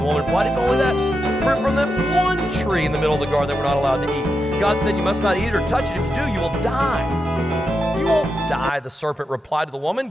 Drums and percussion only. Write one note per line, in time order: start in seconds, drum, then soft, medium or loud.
0.11 pandeiro medium
0.28 pandeiro medium
0.43 pandeiro soft
0.55 pandeiro medium
0.69 pandeiro medium
0.85 pandeiro medium
1.00 pandeiro soft
1.12 pandeiro medium
1.25 pandeiro medium
1.41 pandeiro medium
1.56 pandeiro soft
1.68 pandeiro medium
1.82 pandeiro medium
1.98 pandeiro medium
2.13 pandeiro soft
2.26 pandeiro medium
2.39 pandeiro medium
2.55 pandeiro medium
2.70 pandeiro soft
2.82 pandeiro medium
2.95 pandeiro medium
3.11 pandeiro medium
3.26 pandeiro soft
3.39 pandeiro medium
3.51 pandeiro medium
3.68 pandeiro medium
3.83 pandeiro soft
3.95 pandeiro medium
4.08 pandeiro medium
4.24 pandeiro medium
4.40 pandeiro soft
4.51 pandeiro medium
4.65 pandeiro medium
4.81 pandeiro medium
4.96 pandeiro soft
5.08 pandeiro medium
5.21 pandeiro medium
5.38 pandeiro medium
5.54 pandeiro soft
5.66 pandeiro medium
5.80 pandeiro medium
5.97 pandeiro medium
6.12 pandeiro soft
6.25 pandeiro medium
6.37 pandeiro medium
6.54 pandeiro medium
6.69 pandeiro soft
6.81 pandeiro medium
6.94 pandeiro medium
7.11 pandeiro medium
7.26 pandeiro soft
7.39 pandeiro medium
7.51 pandeiro medium
7.68 pandeiro medium
7.83 pandeiro soft
7.95 pandeiro medium
8.08 pandeiro medium
8.24 pandeiro medium
8.39 pandeiro soft
8.52 pandeiro medium
8.65 pandeiro medium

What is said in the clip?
The woman replied, It's only that fruit from that one tree in the middle of the garden that we're not allowed to eat. God said, You must not eat it or touch it. If you do, you will die. You won't die, the serpent replied to the woman.